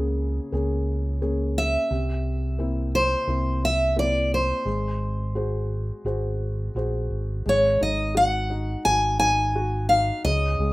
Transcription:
Already playing: fingered electric bass C#2, felt piano C#3 A#3 C#4 G#4, steel-string acoustic guitar F#5
0.52 fingered electric bass C#2, felt piano A#3 C#4 G#4
1.22 felt piano A#3 C#4 G#4
1.58 steel-string acoustic guitar E5
1.91 fingered electric bass C2, felt piano C3
2.59 felt piano A#3 C4 E4
2.95 steel-string acoustic guitar C5
3.27 fingered electric bass C2, felt piano A#3 C4 E4
3.65 steel-string acoustic guitar E5
3.96 felt piano A#3 C4 E4, steel-string acoustic guitar D5
4.34 steel-string acoustic guitar C5
4.65 fingered electric bass G#1, felt piano G#3
5.35 felt piano F#4 G#4 C5
6.05 fingered electric bass G#1, felt piano F#4 G#4 C5
6.75 fingered electric bass A#1, felt piano F#4 G#4 C5
7.10 fingered electric bass G#1
7.46 fingered electric bass G#1, felt piano G#3, steel-string acoustic guitar C#5
7.81 fingered electric bass G#1, felt piano D#4, steel-string acoustic guitar D#5
8.15 felt piano F#4, steel-string acoustic guitar F#5
8.50 felt piano D#4
8.85 fingered electric bass G#1, felt piano F#4, steel-string acoustic guitar G#5
9.20 felt piano D#4, steel-string acoustic guitar G#5
9.56 felt piano F#4
9.89 felt piano D#4, steel-string acoustic guitar F5
10.24 fingered electric bass C#2, felt piano C#3, steel-string acoustic guitar D#5
10.59 fingered electric bass C#2, felt piano G#3

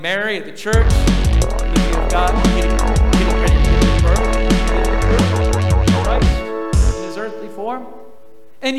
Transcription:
0.73 detuned saw bass F#1, string section A3 F#4 C#5, analog synth pad E4, kick, closed hi-hat
0.82 cross-stick
0.90 kick, closed hi-hat
0.98 analog synth pad C#5
1.07 snare, closed hi-hat
1.19 analog synth pad A4
1.25 detuned saw bass A1, kick, closed hi-hat
1.33 cross-stick, closed hi-hat
1.42 wobble bass E1, closed hi-hat
1.50 closed hi-hat
1.59 closed hi-hat
1.76 snare, closed hi-hat
1.93 cross-stick, closed hi-hat
2.10 closed hi-hat
2.19 cross-stick
2.27 wobble bass F#1, closed hi-hat
2.36 snare
2.45 snare, closed hi-hat
2.62 closed hi-hat
2.70 closed hi-hat
2.79 closed hi-hat
2.88 closed hi-hat
2.96 kick, closed hi-hat
3.13 wobble bass F#1, snare, closed hi-hat
3.30 closed hi-hat
3.48 detuned saw bass F#1, kick, closed hi-hat
3.56 cross-stick
3.65 kick, closed hi-hat
3.82 snare, closed hi-hat
3.99 detuned saw bass A1, kick, closed hi-hat
4.07 cross-stick, closed hi-hat
4.16 wobble bass E1, closed hi-hat
4.25 closed hi-hat
4.33 closed hi-hat
4.50 snare, closed hi-hat
4.67 cross-stick, closed hi-hat
4.85 closed hi-hat
4.93 cross-stick
5.02 detuned saw bass F#1, closed hi-hat
5.10 snare
5.19 wobble bass F#2, snare, closed hi-hat
5.36 closed hi-hat
5.45 closed hi-hat
5.53 wobble bass F#2, closed hi-hat
5.62 closed hi-hat
5.70 kick, closed hi-hat
5.88 snare, closed hi-hat
6.05 wobble bass F#1, closed hi-hat
6.22 detuned saw bass F#1, string section A3 F#4 C#5, analog synth pad E4, kick, snare
6.27 analog synth pad A4
6.32 analog synth pad C#5
6.73 detuned saw bass F#1, kick, crash

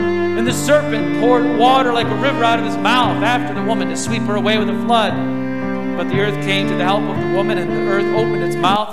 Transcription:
Already playing: upright piano G2, cello F4
0.48 upright piano D3, cello D4
1.00 upright piano F3
1.51 upright piano A#3
1.97 cello D4
2.02 upright piano C3, cello D#4
2.53 upright piano G3, cello D4
3.04 upright piano C3
3.55 upright piano G3, cello C4
4.07 upright piano C3, cello A#3
4.57 upright piano G3
5.09 upright piano C3, cello C4
5.62 upright piano G3
6.13 upright piano D3, cello D4
6.64 upright piano A3
7.16 upright piano D3, cello F4
7.68 upright piano A3, cello F4
8.17 upright piano D3
8.65 cello C4
8.69 upright piano A3, cello D4

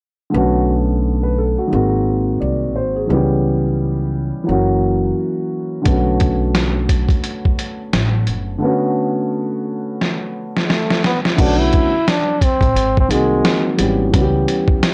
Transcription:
0.30 grand piano D3 A3 B3
0.34 upright bass B1, grand piano C#4 F#4
1.23 grand piano B4
1.38 grand piano A4
1.58 grand piano F#4
1.68 grand piano D#3 G#3 A#3
1.73 upright bass G#1, grand piano C4 F#4
2.40 upright bass C2, grand piano D5
2.76 upright bass G#1, grand piano C5
2.96 grand piano G#4
3.07 upright bass C#2, grand piano D#3 G3 B3
3.12 grand piano E3 C#4 G4
4.44 grand piano E3 F#3 A#3
4.49 upright bass F#1, grand piano C#4 F#4
5.82 grand piano D3 A3, kick, closed hi-hat
5.86 upright bass B1, grand piano B3 C#4
5.90 grand piano F#4
6.20 kick, closed hi-hat
6.55 snare, closed hi-hat
6.89 kick, closed hi-hat
7.09 kick, closed hi-hat
7.24 closed hi-hat
7.45 kick
7.59 closed hi-hat
7.93 upright bass A1, snare, closed hi-hat
8.27 upright bass F#1, closed hi-hat
8.58 grand piano D3 A3 B3
8.64 grand piano C#4 F#4
10.01 snare
10.57 snare
10.65 trombone G#3
10.70 trombone A3, snare
10.90 snare
11.04 trombone B3, snare
11.25 snare
11.36 upright bass B1, grand piano D3 A3 B3 C#4, trombone E4, kick, closed hi-hat, crash
11.40 trombone D4, grand piano F#4
11.61 trombone E4
11.73 kick, closed hi-hat
12.08 trombone D4, snare, closed hi-hat
12.41 trombone C4, kick, closed hi-hat
12.61 upright bass A1, kick, closed hi-hat
12.75 upright bass G#1, closed hi-hat
12.97 trombone C4, kick
13.08 upright bass C2, grand piano D#3 G#3 A#3 C4, trombone G#3, closed hi-hat
13.13 grand piano F#4
13.45 snare, closed hi-hat
13.77 upright bass G#1, grand piano E3 G3 B3 C#4 G4, closed hi-hat
14.11 upright bass C#2, grand piano E3 G3 B3 C#4, kick, closed hi-hat
14.15 grand piano F#4
14.21 grand piano G4
14.48 closed hi-hat
14.68 kick
14.83 snare, closed hi-hat

